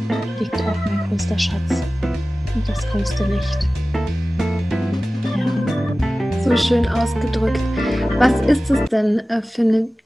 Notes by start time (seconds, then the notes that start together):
Already playing: A2
0.01 snare
0.10 A#3 E4 A4 D#5, snare
0.22 A#2, ride
0.28 C5
0.42 A#2
0.53 F2 A#3 E4 A4, hi-hat pedal, ride
0.59 E5
0.74 ride
0.86 G2, ride
1.19 F2, hi-hat pedal, ride
1.38 ride
1.50 E2, ride
1.70 F3 B3 E4, snare
1.82 C2, hi-hat pedal, ride
2.02 F3 B3 E4, ride
2.14 D2, ride
2.45 G1, hi-hat pedal, ride
2.66 D5, ride
2.77 A1, ride
2.82 C5
2.99 ride
3.10 B1 D5, hi-hat pedal, ride
3.42 C2, ride
3.62 kick
3.75 D2, hi-hat pedal, ride
3.94 A#3 E4 A4, ride
4.07 E2, ride
4.38 F2 A#3 E4 A4, hi-hat pedal, ride
4.59 ride
4.70 G2 F3 B3 E4, ride
4.81 snare
4.92 snare
5.02 A2, hi-hat pedal, ride
5.14 snare
5.22 D5, snare, ride
5.34 B2 C5
5.46 snare
5.57 high tom
5.66 D3 F3 B3 E4 D5, floor tom, hi-hat pedal
5.77 floor tom
5.88 floor tom
5.99 C3 A3 A4, kick, crash
6.20 G3 G4
6.30 F2, hi-hat pedal, ride
6.50 G3 A#3 D4 E4 A4 A#4
6.62 E2, snare, ride
6.83 kick
6.94 D2 A#3 A#4, hi-hat pedal, ride
7.16 A3 A4
7.26 C2, ride
7.47 C4 C5
7.58 A#1, hi-hat pedal, ride
7.77 A#1 G3 A#3 D4 E4 A4, ride
7.89 A1, ride
8.09 G3 A#3 D4 E4 C5
8.22 C2 G4, hi-hat pedal, ride
8.42 A#4, ride
8.53 E2, ride
8.64 C2
8.73 A#1 G3 A#3 D4 E4 A4